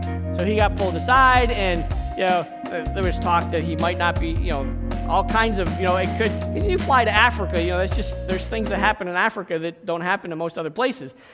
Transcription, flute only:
Already playing: F5
0.23 D#5
0.78 F5
1.37 F5
1.93 G5
1.97 F5
2.50 F5
3.04 F5
3.62 C#5
4.91 F5
5.68 F5
6.24 D#5
6.81 F5
7.37 D#5
7.91 C#5
8.50 C5

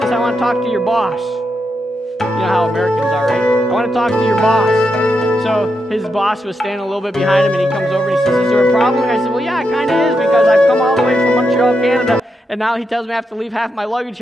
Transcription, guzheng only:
0.01 B2
2.20 A2
3.28 B2
4.08 A2
4.38 E3
4.67 A3
4.93 B3
5.21 E4
7.14 C#3
8.26 B2
9.88 E3
10.96 B2
12.07 A2

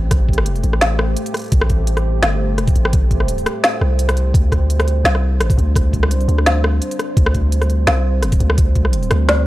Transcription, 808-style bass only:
Already playing: A1
0.64 A1
1.52 A1
2.22 G1
2.75 A1
3.81 C2
4.34 D2
5.04 C2
5.58 D2
6.07 C#2
6.28 D2
7.17 D2
7.87 C2
8.40 D2
9.11 D2

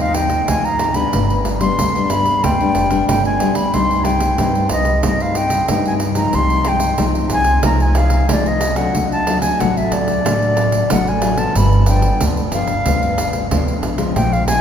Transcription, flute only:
0.00 F5
0.14 G5
0.48 G#5
0.65 A#5
0.95 B5
1.61 C6
2.10 B5
2.44 G5
3.09 G5
3.26 G#5
3.55 B5
3.74 C6
4.04 G5
4.72 D#5
5.06 D#5
5.22 F5
5.37 G5
5.71 G5
5.87 G#5
6.17 A#5
6.35 C6
6.68 G5
7.33 G#5
7.65 A#5
7.82 G#5
7.97 F5
8.31 D5
8.47 D#5
8.76 F#5
9.12 A5
9.41 G#5
9.60 F#5
9.77 E5
9.93 D5
10.92 F#5
11.09 G#5
11.38 A5
11.57 B5
11.89 G5
12.53 F5
14.15 G5
14.33 F5
14.47 G#5

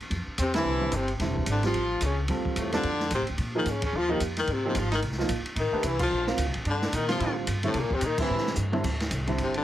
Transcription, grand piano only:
0.54 D3 G3 C4 E4
0.81 D3 G3 C4 E4
1.19 D3 G3 C4 E4
1.63 G3 C4 F4 G4
2.29 G3 C4 F4 A4
2.73 G3 C4 F4 A4
3.55 F3 A#3 D#4 G#4
4.09 F3 A#3 D#4 G4
4.65 F3 A#3 D#4 G4
5.18 F3 A#3 D#4 F4
5.73 A3 D4 G4 B4
6.27 C4 F4 A#4 F5
7.08 D3 G3 C4 F4
7.63 D3 G3 C4 E4
8.18 D3 G3 C4 E4
8.72 D3 G3 C4 E4
9.27 D3 G3 C4 E4

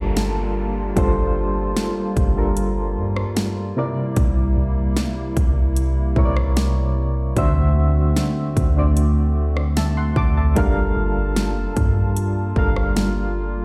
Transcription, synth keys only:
Already playing: G3 D4 F4 A4 A#4
0.96 G3 D4 F4 A4 C5
2.36 G3 D4 F4 A4 A#4
3.76 C3 C4 E4 A#4 D5
6.16 C3 C4 E4 A#4 C#5
6.25 D5
7.36 D3 D4 F#4 C5 E5
8.76 D3 D4 F#4 C5 D5
9.77 E5 A5
9.97 F#5 C6
10.17 A5 D6
10.37 E5 A5
10.55 G3 D4 A4 A#4 F5
12.56 G3 D4 A4 A#4 F5

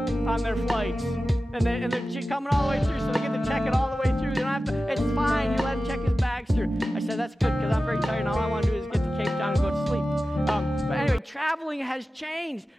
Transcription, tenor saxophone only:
0.08 A#3
2.56 G3
2.85 A3
3.46 A3
3.76 C4
4.69 G3
4.99 A#3
5.30 A3
5.61 A#3
7.43 C4
7.74 D#4
8.05 C4
8.36 A#3
8.91 B3
8.96 C4
9.58 D4
10.37 C4
10.98 A#3
11.12 A3

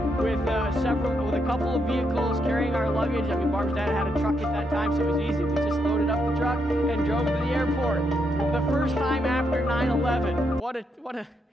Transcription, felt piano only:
Already playing: C4 F4
0.18 C4
0.47 A4
0.76 C4
1.04 C5
1.32 C4
1.60 F4
1.89 C4
2.17 A4
2.45 C4
2.74 C5
3.02 C4
3.30 F4
3.59 C4
3.87 A4
4.15 D4
4.44 F5
4.71 D4
5.00 A#4
5.28 D4
5.56 D5
5.85 D4
6.13 F5
6.42 D4
6.70 A#4
6.99 D4
7.27 D5
7.55 D4
7.83 D5
8.11 A#5
8.40 D5
8.69 C4
8.97 A4
9.25 C4
9.53 C5
9.82 C4
10.10 F4
10.38 C4

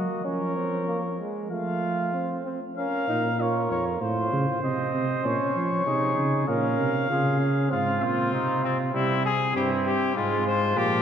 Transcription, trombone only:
Already playing: A#3
0.25 C#4
0.56 C4
0.88 A#3
1.19 G#3
1.51 A3
2.14 C4
2.46 C4
2.77 C#4
3.08 D#4
3.39 F4
4.01 F4
4.63 C4
5.25 C#4
5.87 D#4
6.48 C#4
7.10 F4
7.41 C#4
7.71 C4
8.94 G3
9.56 C4
10.16 G#3
10.77 F3

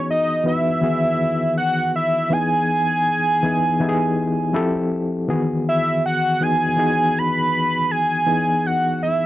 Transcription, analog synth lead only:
0.11 D#5
0.48 E5
1.58 F#5
1.96 E5
2.33 G#5
5.69 E5
6.06 F#5
6.43 G#5
7.18 B5
7.91 G#5
8.66 F#5
9.03 E5

